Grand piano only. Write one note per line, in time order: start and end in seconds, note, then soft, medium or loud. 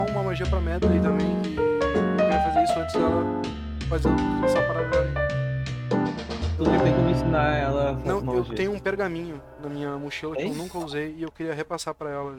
0.00 0.66 E5 medium
0.82 1.39 F#3 medium
0.82 1.39 G#3 soft
0.82 1.40 A#3 soft
0.82 1.39 D#4 medium
1.06 1.41 G#4 medium
1.57 1.82 A#4 medium
1.81 2.16 C#5 loud
1.94 2.32 F#3 medium
1.94 2.32 G#3 medium
1.94 2.32 A#3 medium
1.94 2.32 F#4 medium
2.19 2.32 D#5 medium
2.31 2.54 G5 medium
2.56 2.69 F5 medium
2.69 3.64 E5 medium
2.94 3.42 F3 medium
2.94 3.42 B3 medium
2.94 3.42 D4 medium
2.94 3.41 G#4 medium
4.05 4.53 E3 medium
4.05 4.53 G3 medium
4.05 4.53 B3 medium
4.05 4.53 D4 medium
4.43 4.56 C5 medium
4.55 4.78 D5 loud
4.79 4.92 B4 medium
4.92 4.97 C5 medium
5.16 6.37 D5 medium
5.91 6.03 E3 medium
5.91 6.03 G3 medium
5.91 6.03 B3 medium
5.91 6.03 D4 medium
6.65 6.77 C2 medium
6.65 10.45 C3 medium
6.65 6.77 E3 medium
6.65 6.77 G3 medium
6.65 6.78 B3 medium
6.65 6.78 D4 medium
6.74 10.54 B2 medium
6.79 10.62 D4 medium
6.79 10.55 C5 medium
6.91 10.71 E4 medium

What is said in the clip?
uma magia pra Medley também e eu queria fazer isso antes dela fazer essa parada dela ali. Tu Eu não tenho- tem como ensinar ela a Não, eu tenho um pergaminho na minha mochila que eu nunca usei e eu queria repassar pra ela,